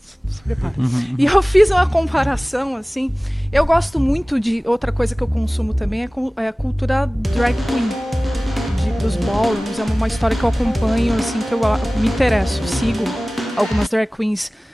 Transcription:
0.24 0.32 G1 medium
0.46 0.53 C2 medium
0.58 0.64 G1 loud
1.33 1.60 G1 medium
1.67 1.74 G1 medium
1.77 2.15 D2 medium
2.21 2.29 C2 medium
2.33 2.40 G1 loud
3.09 3.16 G1 medium
3.21 3.47 G1 medium
3.52 3.67 D1 medium
3.74 3.82 G1 medium
3.96 4.04 C2 medium
4.08 4.14 G1 loud
4.84 5.11 G1 medium
5.17 5.24 G1 medium
5.27 5.65 D2 medium
5.71 5.79 C2 medium
5.83 5.90 G1 loud
6.59 6.66 G1 medium
6.71 7.08 G1 medium
7.15 7.21 G1 loud
7.25 7.32 G1 medium
7.25 7.35 G3 medium
7.25 kick medium
7.25 ride medium
7.36 7.42 C4 medium
7.36 snare medium
7.46 7.54 C2 medium
7.46 7.57 G3 medium
7.46 ride medium
7.58 7.65 G1 loud
7.58 snare medium
7.69 7.79 A#3 medium
7.69 snare loud
7.69 ride medium
7.81 snare soft
7.90 8.33 C4 medium
7.90 ride medium
8.12 kick loud
8.12 ride medium
8.24 snare soft
8.35 8.61 G1 medium
8.35 8.40 A#3 medium
8.35 ride medium
8.46 snare soft
8.57 8.67 A#3 medium
8.57 snare loud
8.57 ride medium
8.68 8.75 G1 medium
8.68 kick medium
8.78 9.16 D2 medium
8.78 8.89 C4 medium
8.78 kick medium
8.78 ride medium
8.90 8.99 A#3 medium
9.00 9.11 G3 medium
9.00 kick loud
9.00 ride medium
9.12 9.22 F3 medium
9.12 ride soft
9.22 9.29 C2 medium
9.22 9.28 A#3 medium
9.22 snare medium
9.22 ride medium
9.34 9.40 G1 loud
9.34 9.55 G3 medium
9.34 snare soft
9.44 snare loud
9.44 ride medium
9.56 9.65 D4 medium
9.56 ride soft
9.66 9.77 A#3 medium
9.66 ride medium
9.78 snare soft
9.88 kick loud
9.88 ride medium
9.99 ride soft
10.10 10.17 G1 medium
10.10 10.16 A#3 medium
10.10 ride medium
10.21 10.47 G1 medium
10.21 kick medium
10.31 snare loud
10.31 ride medium
10.43 kick medium
10.53 10.68 D1 medium
10.53 ride medium
10.65 10.75 C4 loud
10.75 10.83 G1 medium
10.75 10.86 G3 medium
10.75 kick loud
10.75 ride medium
10.87 10.92 C4 medium
10.87 snare medium
10.97 11.05 C2 medium
10.97 11.08 G3 medium
10.97 ride medium
11.09 11.15 G1 loud
11.09 snare medium
11.19 11.29 A#3 medium
11.19 snare loud
11.19 ride medium
11.31 snare soft
11.41 11.84 C4 medium
11.41 ride medium
11.63 kick loud
11.63 ride medium
11.74 snare soft
11.84 12.11 G1 medium
11.84 11.91 A#3 medium
11.84 ride medium
11.97 snare soft
12.06 12.17 A#3 medium
12.06 snare loud
12.06 ride medium
12.18 12.25 G1 medium
12.18 kick medium
12.28 12.66 D2 loud
12.28 12.39 C4 medium
12.28 kick medium
12.28 ride medium
12.40 12.49 A#3 medium
12.40 snare soft
12.50 12.60 G3 medium
12.50 ride medium
12.62 12.72 F3 medium
12.62 snare soft
12.72 12.80 C2 medium
12.72 12.78 A#3 medium
12.72 snare loud
12.72 ride medium
12.84 12.90 G1 loud
12.84 13.05 G3 medium
12.84 snare soft
12.94 ride medium
13.06 13.16 D4 medium
13.06 snare loud
13.06 ride medium
13.17 13.27 A#3 medium
13.17 snare soft
13.28 ride medium
13.38 snare loud
13.38 ride medium
13.38 reverse cymbal medium
13.49 ride soft
13.60 13.66 A#3 medium
13.60 ride medium
13.72 kick medium
13.82 snare loud
13.82 ride medium

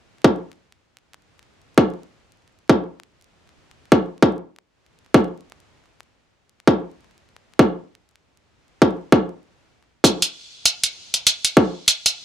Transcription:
0.24 kick loud
1.78 kick medium
2.70 kick loud
3.92 kick medium
4.23 kick loud
5.14 kick loud
6.67 kick loud
7.59 kick loud
8.82 kick loud
9.12 kick loud
10.04 kick loud
10.04 closed hi-hat medium
10.22 closed hi-hat soft
10.65 closed hi-hat medium
10.83 closed hi-hat soft
11.14 closed hi-hat soft
11.27 closed hi-hat medium
11.45 closed hi-hat soft
11.57 kick loud
11.88 closed hi-hat medium
12.06 closed hi-hat soft

